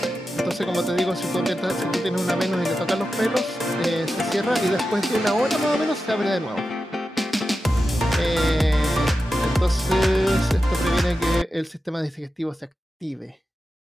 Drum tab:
CC |------------------------------------------------|------------------------------------------------|------------------------------------------------|------------------------------------------------|
HH |x--x--o--x--x--x--o--x--x--x--o--x--x--x--o--x--|x--x--o--x--x--x--o--x--x--x--o--x--x--x--o--x--|x--x--o--x--x--x--o--x--x--x--o--x--x--x--o--x--|------------------------------------------------|
CP |------------------------------------------------|------------------------------------------------|------------------------------------------------|------------------------------------------------|
SD |o-----------o--r--------o-----------o-----r--r--|o-----------o--r--------o-----r-----o-----r-----|o-----o-----o-----o-----o-----o-----o-----o-----|------------------------------------o---o---o---|
BD |o-----------o-----------o-----------o-----------|o-----------o-----------o-----------o-----------|o-----------o-----------o-----------o-----------|------------------------------------------------|

CC |x-----------------------------------------------|------------------------------------------------|
HH |x--x--o--x--x--x--o--x--x--x--o--x--x--x--o--x--|x--x--o--x--x--x--o--x--x--x--o--x--x--x--o--x--|
CP |------------x-----------------------x-----------|------------x-----------------------x-----------|
SD |---------------r--------------------------r--r--|---------------r--------------r-----------r-----|
BD |o-----------o-----------o-----------o-----------|o-----------o-----------o-----------o-----------|